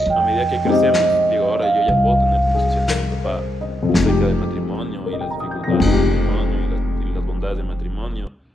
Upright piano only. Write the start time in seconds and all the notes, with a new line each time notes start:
Already playing: D#4 F4 G#4
0.65 G#3 C4 D#4
0.70 G4
2.55 G#4
2.90 A#4
3.24 C5
3.61 D#5
3.83 F2
3.89 F3
3.95 G#3
4.02 D#4
4.08 G4
5.06 A#4
5.13 D#5
5.21 G5
5.31 A#5
5.40 D#6
5.51 G6
5.64 A#6
5.68 F2
5.73 F3
5.79 G#3
5.86 D#4
5.92 G4